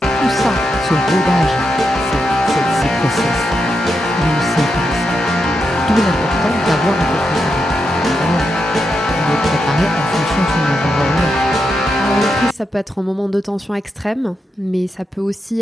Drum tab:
HH |oooooooo|oooooooo|oooooooo|oooooo--|
SD |--o---o-|--o---o-|--o---o-|--o---o-|
T2 |--------|--------|--------|--------|
FT |--------|--------|--------|-------o|
BD |o--oo---|o--oo---|o--oo---|o--oo---|

HH |oooooooo|oooooooo|oooooooo|oooo----|
SD |--o---o-|--o---o-|--o---o-|--o-o---|
T2 |--------|--------|--------|------o-|
FT |--------|--------|--------|-------o|
BD |o--oo---|o--oo---|o--oo---|o--oo---|

HH |oooooooo|
SD |--o---o-|
T2 |--------|
FT |--------|
BD |o--oo---|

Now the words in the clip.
Tout ça, ce rodage, ces, ces, ces process, ils ne s'improvisent pas. D'où l'important d'avoir été préparé. Alors évidemment, on est préparé en fonction de son environnement. Alors une crise, ça peut être un moment de tension extrême, mais ça peut aussi